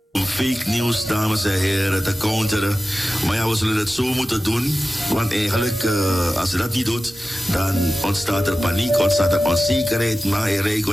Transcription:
Already playing: D#3 A#4
0.19 D#3
0.24 D#5
0.38 C#5
0.52 D#5
0.67 F5
0.79 D#5
0.94 C#5
1.05 D#3 D#5
1.22 F5
1.36 D#5
1.60 A#4
1.89 D#3 A#4
2.44 C#5
2.74 D#3
3.28 A#4
3.56 D#3
4.11 G4
4.40 D#3
4.98 F5
5.25 D#3 E5
5.39 D#5
5.54 C#5
5.68 D#5
5.83 C#5
6.08 A#3 A#4
6.63 A#4
6.91 A#3
7.45 G#4 F5
7.73 A#3 C#5
8.04 A#4
8.29 D4 G#4
8.57 A#3 F4
8.88 D4
9.40 A#3
10.24 A#3

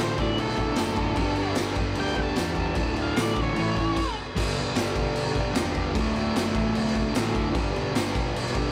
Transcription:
Already playing: A1 D2 F#4 A4 D5
0.00 A2 D3 C5
0.18 A2 D3 D5, kick, crash
0.22 D2
0.37 B1 D2 A2 A4, crash
0.42 D3
0.49 snare
0.56 A2 D3, kick, crash
0.61 D2
0.76 F#1 D2 A2, snare, tambourine, crash
0.81 D3
0.96 D3, kick, crash
1.02 A2
1.15 G1 G2 D3 G4 B4, kick, crash
1.20 G3 D5
1.36 G3, crash
1.41 D3
1.55 G1 G2, snare, tambourine, crash
1.60 D3 G3
1.67 snare
1.75 D3 G3, kick, crash
1.81 G2
1.95 D2 G2 D3, crash
2.00 G3 G5
2.06 snare
2.14 D3 G3, kick, crash
2.19 G2 A5
2.34 G2 D3, snare, tambourine, crash
2.38 E2 G3
2.54 G3, kick, crash
2.58 D3
2.75 D1 D2 A2 D3 F#4, kick, crash
2.79 A4 D5
2.94 D3, crash
2.99 A2 F5
3.16 A1 D2 A2, snare, tambourine, crash
3.20 D3 D5
3.28 snare
3.35 A2 D3, kick, crash
3.40 D2 C#5
3.54 A1 A2 E3 E4 A4 C#5, crash
3.60 A3
3.76 E3 A3, kick, crash
3.81 A2
3.96 kick, crash
4.35 G1 G2 D3 G4 B4, kick, crash
4.39 G3 D5
4.55 B1 G3, crash
4.60 D3
4.75 G1 G2, snare, tambourine, crash
4.79 D3 G3
4.87 snare
4.96 B1, kick, crash
5.14 B1, crash
5.34 G3, kick, crash
5.40 D3
5.54 E1 G2 D3, snare, tambourine, crash
5.58 G3
5.73 G3, kick, crash
5.77 D3
5.90 D2 F#4 A4 D5
5.95 D1 A2 D3, kick, crash
6.14 D3, crash
6.19 A2
6.34 F#1 D2 A2, snare, tambourine, crash
6.39 D3
6.55 A1, kick, crash
6.75 C2, crash
6.87 snare
6.95 D3, kick, crash
7.00 A2
7.13 A1 D2 A2, snare, tambourine, crash
7.18 D3
7.34 F#1 D3, kick, crash
7.39 A2
7.52 G1 G2 D3 G4 B4 D5, kick, crash
7.59 G3
7.73 B1 G3, crash
7.78 D3
7.93 G1 G2 D3, snare, tambourine, crash
7.98 G3
8.07 snare
8.15 B1, kick, crash
8.35 B1, crash
8.46 snare
8.53 G3, kick, crash
8.58 D3

